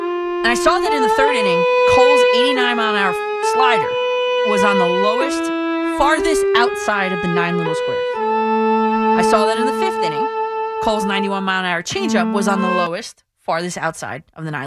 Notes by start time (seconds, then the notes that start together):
0.02 F4
0.85 A4
1.27 B4
2.59 G#4
3.42 A4
3.85 B4
5.20 E4
6.17 G4
6.66 G#4
7.66 B4
8.20 A3 A4
11.97 A3
12.55 C5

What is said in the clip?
And I saw that in the third inning, Cole's 89 mile an hour slider was on the lowest, farthest outside of the nine little squares. I saw that in the fifth inning, Cole's 91 mile an hour changeup was on the lowest, farthest outside of the nine